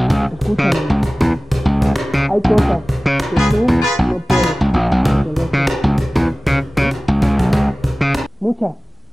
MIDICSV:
0, 0, Header, 1, 5, 480
1, 0, Start_track
1, 0, Tempo, 619195
1, 79, Time_signature, 4, 2, 24, 8
1, 6406, End_track
2, 0, Start_track
2, 0, Title_t, "Horn section"
2, 0, Program_c, 0, 61
2, 2609, Note_on_c, 0, 65, 90
2, 2610, Note_on_c, 0, 68, 98
2, 2613, Note_on_c, 0, 71, 107
2, 2678, Note_off_c, 0, 65, 0
2, 2679, Note_off_c, 0, 68, 0
2, 2680, Note_off_c, 0, 71, 0
2, 2955, Note_on_c, 0, 65, 111
2, 2957, Note_on_c, 0, 68, 90
2, 2957, Note_on_c, 0, 71, 110
2, 3042, Note_off_c, 0, 65, 0
2, 3044, Note_off_c, 0, 68, 0
2, 3044, Note_off_c, 0, 71, 0
2, 3330, Note_on_c, 0, 71, 110
2, 3331, Note_on_c, 0, 65, 92
2, 3333, Note_on_c, 0, 68, 104
2, 3484, Note_off_c, 0, 71, 0
2, 3485, Note_off_c, 0, 65, 0
2, 3486, Note_off_c, 0, 68, 0
2, 6406, End_track
3, 0, Start_track
3, 0, Title_t, "Slap bass"
3, 0, Program_c, 1, 36
3, 79, Note_on_c, 1, 37, 122
3, 192, Note_off_c, 1, 37, 0
3, 453, Note_on_c, 1, 49, 101
3, 542, Note_off_c, 1, 49, 0
3, 696, Note_on_c, 1, 37, 94
3, 784, Note_off_c, 1, 37, 0
3, 934, Note_on_c, 1, 40, 89
3, 1023, Note_off_c, 1, 40, 0
3, 1282, Note_on_c, 1, 37, 81
3, 1482, Note_off_c, 1, 37, 0
3, 1656, Note_on_c, 1, 49, 97
3, 1743, Note_off_c, 1, 49, 0
3, 1894, Note_on_c, 1, 35, 103
3, 1982, Note_off_c, 1, 35, 0
3, 1999, Note_on_c, 1, 37, 127
3, 2112, Note_off_c, 1, 37, 0
3, 2370, Note_on_c, 1, 49, 113
3, 2460, Note_off_c, 1, 49, 0
3, 2608, Note_on_c, 1, 37, 96
3, 2699, Note_off_c, 1, 37, 0
3, 2854, Note_on_c, 1, 40, 91
3, 2942, Note_off_c, 1, 40, 0
3, 3091, Note_on_c, 1, 35, 73
3, 3180, Note_off_c, 1, 35, 0
3, 3330, Note_on_c, 1, 35, 97
3, 3420, Note_off_c, 1, 35, 0
3, 3572, Note_on_c, 1, 37, 103
3, 3661, Note_off_c, 1, 37, 0
3, 3672, Note_on_c, 1, 34, 94
3, 3787, Note_off_c, 1, 34, 0
3, 3810, Note_on_c, 1, 35, 101
3, 3900, Note_off_c, 1, 35, 0
3, 3919, Note_on_c, 1, 37, 116
3, 4031, Note_off_c, 1, 37, 0
3, 4289, Note_on_c, 1, 49, 92
3, 4379, Note_off_c, 1, 49, 0
3, 4524, Note_on_c, 1, 37, 92
3, 4616, Note_off_c, 1, 37, 0
3, 4771, Note_on_c, 1, 40, 101
3, 4860, Note_off_c, 1, 40, 0
3, 5012, Note_on_c, 1, 49, 88
3, 5101, Note_off_c, 1, 49, 0
3, 5248, Note_on_c, 1, 49, 114
3, 5338, Note_off_c, 1, 49, 0
3, 5490, Note_on_c, 1, 37, 110
3, 5579, Note_off_c, 1, 37, 0
3, 5595, Note_on_c, 1, 37, 93
3, 5727, Note_off_c, 1, 37, 0
3, 5727, Note_on_c, 1, 35, 98
3, 5818, Note_off_c, 1, 35, 0
3, 5836, Note_on_c, 1, 37, 122
3, 5949, Note_off_c, 1, 37, 0
3, 6207, Note_on_c, 1, 49, 101
3, 6298, Note_off_c, 1, 49, 0
3, 6406, End_track
4, 0, Start_track
4, 0, Title_t, "Cajon"
4, 78, Note_on_c, 9, 36, 115
4, 155, Note_off_c, 9, 36, 0
4, 211, Note_on_c, 9, 38, 32
4, 288, Note_off_c, 9, 38, 0
4, 320, Note_on_c, 9, 36, 78
4, 398, Note_off_c, 9, 36, 0
4, 452, Note_on_c, 9, 38, 30
4, 529, Note_off_c, 9, 38, 0
4, 557, Note_on_c, 9, 38, 117
4, 635, Note_off_c, 9, 38, 0
4, 798, Note_on_c, 9, 36, 94
4, 801, Note_on_c, 9, 38, 36
4, 875, Note_off_c, 9, 36, 0
4, 878, Note_off_c, 9, 38, 0
4, 935, Note_on_c, 9, 36, 87
4, 1013, Note_off_c, 9, 36, 0
4, 1041, Note_on_c, 9, 38, 55
4, 1118, Note_off_c, 9, 38, 0
4, 1175, Note_on_c, 9, 36, 103
4, 1252, Note_off_c, 9, 36, 0
4, 1283, Note_on_c, 9, 38, 42
4, 1361, Note_off_c, 9, 38, 0
4, 1411, Note_on_c, 9, 36, 92
4, 1413, Note_on_c, 9, 38, 39
4, 1489, Note_off_c, 9, 36, 0
4, 1491, Note_off_c, 9, 38, 0
4, 1517, Note_on_c, 9, 38, 121
4, 1594, Note_off_c, 9, 38, 0
4, 1656, Note_on_c, 9, 36, 73
4, 1657, Note_on_c, 9, 38, 34
4, 1734, Note_off_c, 9, 36, 0
4, 1734, Note_off_c, 9, 38, 0
4, 1999, Note_on_c, 9, 36, 122
4, 2077, Note_off_c, 9, 36, 0
4, 2132, Note_on_c, 9, 38, 31
4, 2209, Note_off_c, 9, 38, 0
4, 2240, Note_on_c, 9, 36, 84
4, 2317, Note_off_c, 9, 36, 0
4, 2372, Note_on_c, 9, 38, 34
4, 2450, Note_off_c, 9, 38, 0
4, 2477, Note_on_c, 9, 38, 121
4, 2555, Note_off_c, 9, 38, 0
4, 2717, Note_on_c, 9, 36, 96
4, 2720, Note_on_c, 9, 38, 35
4, 2795, Note_off_c, 9, 36, 0
4, 2797, Note_off_c, 9, 38, 0
4, 2855, Note_on_c, 9, 36, 76
4, 2933, Note_off_c, 9, 36, 0
4, 2960, Note_on_c, 9, 38, 55
4, 3038, Note_off_c, 9, 38, 0
4, 3206, Note_on_c, 9, 38, 41
4, 3283, Note_off_c, 9, 38, 0
4, 3331, Note_on_c, 9, 36, 88
4, 3408, Note_off_c, 9, 36, 0
4, 3439, Note_on_c, 9, 38, 126
4, 3516, Note_off_c, 9, 38, 0
4, 3681, Note_on_c, 9, 38, 34
4, 3759, Note_off_c, 9, 38, 0
4, 3918, Note_on_c, 9, 36, 126
4, 3995, Note_off_c, 9, 36, 0
4, 4053, Note_on_c, 9, 38, 31
4, 4130, Note_off_c, 9, 38, 0
4, 4158, Note_on_c, 9, 36, 83
4, 4236, Note_off_c, 9, 36, 0
4, 4289, Note_on_c, 9, 38, 33
4, 4367, Note_off_c, 9, 38, 0
4, 4397, Note_on_c, 9, 38, 125
4, 4474, Note_off_c, 9, 38, 0
4, 4635, Note_on_c, 9, 36, 93
4, 4638, Note_on_c, 9, 38, 32
4, 4712, Note_off_c, 9, 36, 0
4, 4715, Note_off_c, 9, 38, 0
4, 4772, Note_on_c, 9, 36, 92
4, 4849, Note_off_c, 9, 36, 0
4, 4878, Note_on_c, 9, 38, 53
4, 4956, Note_off_c, 9, 38, 0
4, 5012, Note_on_c, 9, 36, 94
4, 5089, Note_off_c, 9, 36, 0
4, 5124, Note_on_c, 9, 38, 42
4, 5202, Note_off_c, 9, 38, 0
4, 5249, Note_on_c, 9, 36, 93
4, 5254, Note_on_c, 9, 38, 34
4, 5327, Note_off_c, 9, 36, 0
4, 5332, Note_off_c, 9, 38, 0
4, 5353, Note_on_c, 9, 38, 59
4, 5358, Note_off_c, 9, 38, 0
4, 5358, Note_on_c, 9, 38, 70
4, 5436, Note_off_c, 9, 38, 0
4, 5597, Note_on_c, 9, 36, 96
4, 5675, Note_off_c, 9, 36, 0
4, 5732, Note_on_c, 9, 36, 91
4, 5809, Note_off_c, 9, 36, 0
4, 5836, Note_on_c, 9, 36, 122
4, 5914, Note_off_c, 9, 36, 0
4, 5974, Note_on_c, 9, 38, 30
4, 6051, Note_off_c, 9, 38, 0
4, 6077, Note_on_c, 9, 36, 85
4, 6154, Note_off_c, 9, 36, 0
4, 6209, Note_on_c, 9, 38, 34
4, 6286, Note_off_c, 9, 38, 0
4, 6314, Note_on_c, 9, 38, 109
4, 6392, Note_off_c, 9, 38, 0
4, 6406, End_track
5, 0, Start_track
5, 0, Title_t, "Muted slap bass strokes"
5, 320, Note_on_c, 9, 29, 49
5, 397, Note_off_c, 9, 29, 0
5, 562, Note_on_c, 9, 29, 43
5, 640, Note_off_c, 9, 29, 0
5, 2239, Note_on_c, 9, 29, 52
5, 2317, Note_off_c, 9, 29, 0
5, 2477, Note_on_c, 9, 29, 48
5, 2555, Note_off_c, 9, 29, 0
5, 4159, Note_on_c, 9, 29, 53
5, 4236, Note_off_c, 9, 29, 0
5, 4391, Note_on_c, 9, 29, 46
5, 4468, Note_off_c, 9, 29, 0
5, 6075, Note_on_c, 9, 29, 49
5, 6153, Note_off_c, 9, 29, 0
5, 6314, Note_on_c, 9, 29, 47
5, 6391, Note_off_c, 9, 29, 0
5, 6406, End_track
0, 0, End_of_file